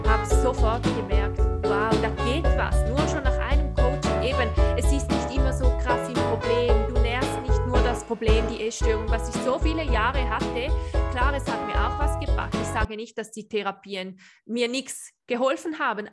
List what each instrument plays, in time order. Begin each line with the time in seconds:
0.04 fingered electric bass G#1, horn section E3 C#4 G#4, upright piano C#4 G#4 A4, kick, open hi-hat, tambourine
0.18 closed hi-hat
0.30 fingered electric bass A1, upright piano C#4 F#4 A4, kick, closed hi-hat, tambourine
0.56 fingered electric bass G#1, upright piano C#4 F#4 G#4, kick, closed hi-hat, tambourine
0.72 snare
0.84 clean electric guitar C#4 F#4 A4, upright piano C#4 F#4 B4, snare, clap, closed hi-hat, tambourine
1.10 fingered electric bass F#1, upright piano C#4 F#4 A4, kick, snare, closed hi-hat, tambourine
1.38 fingered electric bass E1, upright piano C#4 F#4 A4, kick, closed hi-hat
1.63 fingered electric bass A1, horn section C#3 A3 F#4, upright piano C#4 F#4 A4, closed hi-hat, tambourine
1.80 snare
1.91 fingered electric bass C2, horn section C#3 A3 F#4, upright piano C#4 F#4 A4, clean electric guitar C#4 F#4 A4, snare, clap, closed hi-hat, tambourine
2.16 fingered electric bass C#2, horn section A3 F#4 C#5, upright piano C#4 F#4 G#4, open hi-hat, tambourine
2.44 fingered electric bass D2, upright piano D4 F#4 C#5, kick, closed hi-hat, tambourine
2.71 fingered electric bass C#2, upright piano D4 F#4 D5, kick, closed hi-hat, tambourine
2.85 snare
2.97 clean electric guitar C#4 F#4 A4, upright piano D4 F#4 E5, snare, clap, closed hi-hat, tambourine
3.25 fingered electric bass B1, upright piano D4 F#4 D5, kick, closed hi-hat, tambourine
3.51 fingered electric bass A1, upright piano D4 F#4 C#5, kick, closed hi-hat, tambourine
3.77 fingered electric bass D3, horn section A3 F#4 C#5, upright piano D4 F#4 C#5, kick, closed hi-hat, tambourine
3.92 snare
4.04 fingered electric bass D2, horn section A3 F#4 C#5, clean electric guitar C#4 F#4 A4, upright piano D4 F#4 E5, snare, clap, closed hi-hat, tambourine
4.30 fingered electric bass D#2, horn section A3 F#4 C#5, upright piano D4 F#4 D5, closed hi-hat, tambourine
4.43 closed hi-hat
4.56 fingered electric bass E2, upright piano E4 G#4 D5, kick, closed hi-hat, tambourine
4.83 fingered electric bass D2, upright piano E4 G#4 E5, kick, closed hi-hat, tambourine
4.98 snare
5.09 clean electric guitar B3 D4 G#4, upright piano E4 G#4 D5, snare, clap, closed hi-hat, tambourine
5.36 fingered electric bass C#2, upright piano E4 G#4 D5, kick, closed hi-hat, tambourine
5.63 fingered electric bass B1, upright piano E4 G#4 E5, kick, closed hi-hat, tambourine
5.89 fingered electric bass E3, horn section G#3 E4 B4, upright piano E4 G#4 C#5, closed hi-hat, tambourine
6.03 snare
6.15 fingered electric bass G1, horn section G#3 E4 B4, clean electric guitar B3 D4 G#4, upright piano E4 G#4 D5, snare, clap, closed hi-hat, tambourine
6.41 fingered electric bass G#1, horn section G#3 E4 B4, upright piano E4 G#4 E5, closed hi-hat, tambourine
6.56 closed hi-hat
6.68 fingered electric bass A1, upright piano G#4 A4 C#5, kick, closed hi-hat, tambourine
6.95 fingered electric bass G#1, upright piano G#4 A4 C#5, kick, closed hi-hat, tambourine
7.09 snare
7.21 clean electric guitar C#4 E4 G#4, upright piano G#4 A4 C#5, snare, clap, closed hi-hat, tambourine
7.48 fingered electric bass F#1, upright piano G#4 A4 B4, kick, closed hi-hat
7.74 fingered electric bass A1, horn section A3 G#4 C#5, clean electric guitar C#4 E4 G#4, upright piano G#4 A4 C#5, kick, snare, crash
8.27 fingered electric bass A1, horn section A3 G#4 C#5, clean electric guitar C#4 E4 G#4, upright piano G#4 A4 C#5, kick, snare, crash
8.79 fingered electric bass E1, horn section G#3 E4 B4, upright piano E4 G#4 B4, kick, closed hi-hat, tambourine
9.06 fingered electric bass B1, horn section E3 B3 G#4, upright piano E4 G#4 B4, kick, closed hi-hat, tambourine
9.34 clean electric guitar B3 E4 G#4, upright piano E4 G#4 D5, snare, clap, closed hi-hat, tambourine
9.49 muted fingered electric bass stroke
9.60 fingered electric bass G#1, horn section C#4 A4 C#5, upright piano E4 G#4 B4, kick, closed hi-hat, tambourine
9.87 fingered electric bass E2, horn section G#3 E4 B4, upright piano E4 G#4 B4, kick, closed hi-hat, tambourine
10.14 fingered electric bass B1, horn section E3 B3 G#4, upright piano E4 G#4 B4, kick, closed hi-hat, tambourine
10.40 clean electric guitar B3 E4 G#4, upright piano E4 G#4 B4, snare, clap, closed hi-hat, tambourine
10.67 fingered electric bass D#1, upright piano E4 G#4 B4, kick, closed hi-hat, tambourine
10.94 fingered electric bass E1, horn section G#3 E4 C#5, upright piano E4 G#4 C#5, kick, closed hi-hat, tambourine
11.20 fingered electric bass G#1, horn section B3 G#4 B4, upright piano E4 G#4 C#5, kick, closed hi-hat, tambourine
11.47 horn section E3 C#4 G#4, clean electric guitar C#4 E4 G#4, upright piano E4 G#4 C#5, snare, clap, closed hi-hat, tambourine
11.61 muted fingered electric bass stroke
11.74 fingered electric bass E1, upright piano E4 G#4 C#5, kick, snare, closed hi-hat
12.01 fingered electric bass F#1, upright piano E4 G#4 E5, kick, closed hi-hat
12.26 fingered electric bass G#1, upright piano E4 G#4 C#5, kick, closed hi-hat, tambourine
12.41 snare
12.53 fingered electric bass F#1, horn section G#3 E4 C#5, clean electric guitar C#4 E4 G#4, upright piano E4 G#4 E5, snare, clap, closed hi-hat, tambourine
12.80 upright piano E4 G#4 C#5, kick, closed hi-hat, tambourine